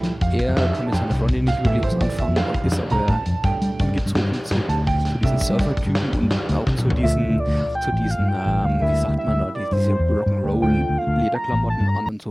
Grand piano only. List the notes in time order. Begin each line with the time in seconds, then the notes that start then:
0.22 F5
0.58 E5
0.87 A5
0.94 G5
1.48 F5
1.65 E3 G3 A3 E5
1.83 C5
2.01 D5
2.20 E5
2.36 G3 A3 E4 F5
2.91 A#5
3.09 A5
3.44 G3 A3 D4 G5
3.81 D5
4.69 A5
4.87 G5
5.23 G3 A3 D4 E5
5.61 D5
7.02 F3 A3 D4 F4
8.80 G3 A#3 D4 E4
10.43 G3 A#3 D4 G4
10.60 F3 A3 D4 F4